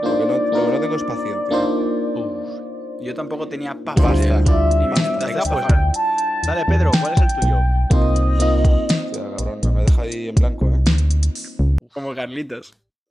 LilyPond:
<<
  \new Staff \with { instrumentName = "Soft synth lead" } { \time 4/4 \key d \phrygian \tempo 4 = 61 d''2.~ d''8 r8 | r8 e''4 g''8 a''4 g''4 | ees''4. r2 r8 | }
  \new Staff \with { instrumentName = "FM electric piano" } { \time 4/4 \key d \phrygian <bes d' ees' f' c''>8 <bes d' ees' f' bes'>8. r16 <bes d' ees' f' c''>4. r4 | <g d' e' f' c''>8 <g d' e' f' d''>4. r2 | <bes c' ees' f' c''>8 <bes c' ees' f' ees''>4. r2 | }
  \new Staff \with { instrumentName = "FM bass" } { \clef bass \time 4/4 \key d \phrygian r1 | d,4 r8 d,16 d,16 r8 e,16 e,16 r8 b,,8 | c,4 r8 bes,,16 bes,,16 r8 c,16 c,16 d,8 r16 cis,16 | }
  \new DrumStaff \with { instrumentName = "Drums" } \drummode { \time 4/4 r4 r4 r4 r4 | <hh bd>16 hh16 <hh bd>16 hh16 <hh sn>16 hh16 hh16 <hh bd>16 hh16 hh16 hh8 <hh sn>32 hh32 <hh bd>32 hh32 hh8 | <hh bd>16 hh16 hh16 <hh bd>16 <hh sn>16 hh16 hh16 hh16 <hh bd>16 hh16 <hh bd>8 <hh sn>32 hh32 hh32 hh32 hho8 | }
>>